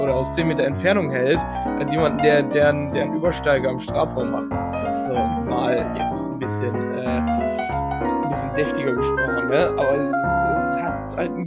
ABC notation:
X:1
M:4/4
L:1/16
Q:"Swing" 1/4=189
K:C#mix
V:1 name="Clarinet"
z16 | z16 | z16 | z16 |
z16 | z16 | z8 z2 c4 A2 | [K:Db] A2 c2 B2 A4 c2 d2 f2- |
f8- f2 z6 |]
V:2 name="Grand piano"
=e8 z8 | g2 =g2 f2 e2 d2 e2 c2 =d2- | =d8 z8 | z8 e2 d2 e2 f2 |
=g2 A2 c2 =e2 d2 g2 z4 | z8 z2 e2 =e2 f2 | e2 f2 a2 e8- e z | [K:Db] z16 |
z16 |]
V:3 name="Grand piano"
C,,4 [=E,B,CD]2 z2 F,,4 [F,G,A,=E]2 z2 | B,,,4 [G,B,CD]2 z2 F,,,4 [G,B,CD]2 z2 | =F,,4 [=F,=A,_E]2 z2 =C,,4 [F,A,E]2 z2 | [A,,,A,,]4 [G,A,C]2 z2 [E,,,E,,]4 [G,A,C]2 z2 |
D,,4 [=E,=G,CD]2 z2 A,,,4 [E,G,CD]2 z2 | [G,,G,]4 [G,B,F]2 z2 D,,4 [G,B,F]2 z2 | C,,4 [A,B,CDE]2 z2 G,,,4 [A,B,CDE]2 z2 | [K:Db] D,,4 [CDF]2 z2 A,,,4 [CDF]2 z2 |
[D,,F,]4 [_CDF]2 z2 A,,,4 [CDF]2 z2 |]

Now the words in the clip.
oder aus zehn Meter Entfernung hält, als jemanden, der, der, einen, der einen Übersteiger am Strafraum macht. So, mal jetzt ein bisschen, äh, ein bisschen deftiger gesprochen, ne? Aber es, es hat halt ein